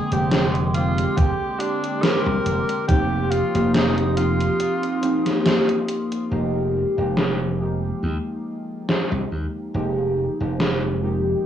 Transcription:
Already playing: D3 G#3 A#3 C4 G#4 G5 C6 D6
0.11 F1 D3 G#3 A#3 C4 G4, closed hi-hat
0.32 snare, closed hi-hat
0.55 closed hi-hat
0.73 D3 G#3 A#3 C4 F4 G4, closed hi-hat
0.98 closed hi-hat
1.17 F1 G4, kick, closed hi-hat
1.59 D4, closed hi-hat
1.84 closed hi-hat
2.02 A#4, snare, closed hi-hat
2.26 C2
2.46 F1, closed hi-hat
2.69 closed hi-hat
2.88 F1 F3 A#3 C4 D#4 G4 F5 C6 D#6, kick, closed hi-hat
3.31 F4, closed hi-hat
3.54 F1 F3 A#3 C4 D#4 G4, closed hi-hat
3.74 D#4, snare, closed hi-hat
3.98 closed hi-hat
4.17 F3 A#3 C4 D#4 F4 G4, closed hi-hat
4.40 closed hi-hat
4.60 closed hi-hat
4.83 closed hi-hat
5.01 F3 A#3 C4 D#4 G4, closed hi-hat
5.26 snare, closed hi-hat
5.46 snare, closed hi-hat
5.69 closed hi-hat
5.89 closed hi-hat
6.12 closed hi-hat
6.30 F1 F3 G#3 A#3 D#4 G4 G5 A#5 D#6
6.97 F1 F3 G#3 A#3 D#4 G4
7.17 snare
7.59 F3 G#3 A#3 D#4 G4
8.03 D#2
8.89 snare
9.12 C2
9.31 D#2
9.73 F1 F3 G#3 A#3 D#4 G4 D6
10.40 F1 F3 G#3 A#3 D#4 G4
10.60 snare
11.01 F3 G#3 A#3 D#4 G4

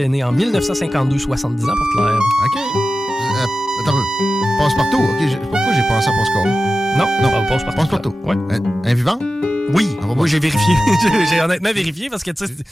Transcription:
Already playing: E2
0.31 D4
0.53 E2 G#4
0.87 D4
1.07 E2
1.63 E2 D6
1.98 G#3
2.18 A2 C#6
2.53 C#4 B5
2.73 A2 G4
3.08 C#4 A#5
3.29 A2 B5
3.67 B5
3.84 A2
3.90 B5
4.19 G3
4.41 A2 A5
4.76 C#4 A5
4.97 A2 G4
5.31 C#4
5.52 A2 G5
6.08 A2 A5
6.43 G3 G5
6.64 A2
6.98 C#4
7.18 A2 G4
7.48 F#5
7.53 C#4
7.74 A2
8.30 G2
8.65 F#2
8.86 E2
9.20 D4
9.42 E2 G#4
9.76 D4
9.98 E2
10.53 G#2 A#5
10.87 A2
11.09 B2 D#3 A3 D#4 A5

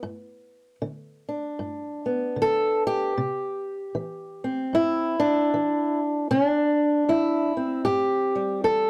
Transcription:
0.03 G2
0.82 D3
1.29 D4
1.59 G2
2.06 B3
2.36 D3
2.42 A4
2.87 G4
3.17 C3
3.95 E3
4.44 C4
4.73 G2 E4
5.20 D4
5.54 E3
6.31 C3 D4
7.09 E3 E4
7.57 C4
7.85 G2 G4
8.35 G3
8.64 E3 A4

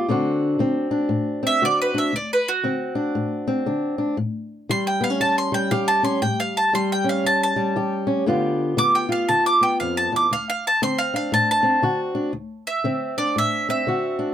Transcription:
Already playing: D5
0.08 D2 D3 C4 D4 F#4
0.59 D3 C4
0.91 D4
1.09 A2
1.43 C4 E5
1.62 D3 F#4 D5
1.82 B4
1.94 D4 E5
2.13 D2 D5
2.33 B4
2.48 F#4
2.63 D3 C4
2.95 D4
3.15 A2
3.47 C4
3.66 D3 D4
3.98 D4
4.17 A2
4.69 E3 G3 C6
4.87 G5
5.01 B3 F5
5.10 C#4
5.20 E2 A5
5.38 C6
5.52 G3 G5
5.71 E3 G4 F5
5.88 A5
6.03 C#4 C6
6.22 A2 G5
6.40 F5
6.57 A5
6.73 E3 G3 C6
6.92 G5
7.04 C#4
7.09 F5
7.24 E2 A5
7.43 A5
7.56 G3
7.76 E3 G4
8.07 C#4
8.26 G2 D3 B3 F4 G4
8.77 D3 B3 D6
8.95 G5
9.09 F4 F5
9.29 D3 A5
9.46 D6
9.61 B3 G5
9.80 F2 F5
9.97 A5
10.12 E2 D6
10.31 D2 F5
10.50 F5
10.67 A5
10.82 D3 C4 C6
10.98 F5
11.14 D4 F5
11.32 A2 A5
11.51 A5
11.63 C4
11.82 D3 F#4
12.15 D4
12.33 D2
12.67 E5
12.84 D3 C4
13.18 D4 D5
13.36 A2 E5
13.69 C4 E5
13.87 D3 F#4
14.19 D4

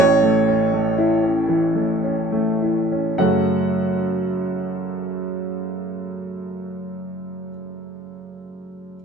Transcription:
Already playing: A1 C#5
0.00 A2
0.23 A3
0.48 C#4
0.74 A3
0.98 E4
1.23 C#4
1.49 E3
1.75 A3
2.04 C#4
2.32 A3
2.62 E4
2.92 C#4
3.18 F#2 C#3 A3 C#4 F#4 A4 F#5

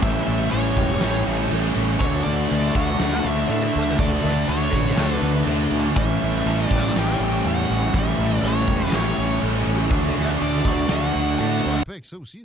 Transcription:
Already playing: A3 C#4
0.02 A1 A2 E3 G3 A3 C#4 G4 E5, kick, crash
0.27 A1 A3, crash
0.51 A1 A2 E3 A3 C#4 C#5, crash
0.76 E1 G4, kick, crash
1.01 A1 A2 E3 G3 A3 C#4 G4, snare, crash
1.26 A1 E3 A3 C#4, crash
1.50 A1 A2 E3 A3, crash
1.76 A1 C#4, crash
1.99 D2 D3 A3 F#4 C#5, kick, crash
2.03 D4 A4
2.24 D2 A3 D5, crash
2.51 D2 D3 A3 D4, crash
2.75 D2 F#4 F#5, kick, crash
2.99 D2 D3 A3 D4 F#4, snare, crash
3.04 A4
3.25 D2 A3 D4, crash
3.31 E5
3.49 A2 D3 A3 D4 E5, crash
3.75 D2, crash
3.98 D2 D3 A3 D4 F#4 A4 D5, kick, crash
4.24 D2 A3, crash
4.48 D2 D3 A3 D4 C#5, crash
4.72 A1 F#4, kick, crash
4.97 D2 D3 A3 D4 F#4 A4, snare, crash
5.15 B4
5.22 D2 A3 D4, crash
5.46 D2 D3 A3, crash
5.50 D4
5.71 D2 C#4, crash
5.96 A1 A2 E3 G3 A3 C#4 G4 E5, kick, crash
6.22 A1 A3, crash
6.46 A1 A2 E3 A3 C#4, crash
6.68 A1 D5, kick, crash
6.72 G4
6.95 A1 A2 E3 G3 A3 C#4 G5, snare, crash
6.99 G4
7.20 A1 E3 A3 C#4, crash
7.44 E2 A2 E3 A3 F#5, crash
7.69 A1 C#4, crash
7.94 A1 A2 E3 G3 A3 C#4 G4, kick, crash
7.99 E5
8.18 A1 A3, crash
8.43 A1 A2 E3 A3 C#4, crash
8.47 C#5
8.68 E1 G4, kick, crash
8.91 A1 A2 E3 G3 A3 C#5, snare, crash
8.96 C#4 G4
9.16 A1 E3 A3 C#4, crash
9.40 A1 A2 E3 A3, crash
9.66 A1 C#4, crash
9.90 D2 D3 A3 D4 F#4, kick, crash
10.15 D2 A3, crash
10.28 snare
10.39 D2 D3 A3 D4 D5, crash
10.65 D2 F#4, kick, crash
10.89 D2 D3 A3 D4 F#4 F#5, snare, crash
11.14 D2 A3 D4, crash
11.39 A2 D3 A3 D4 F#5, crash
11.64 D2, crash

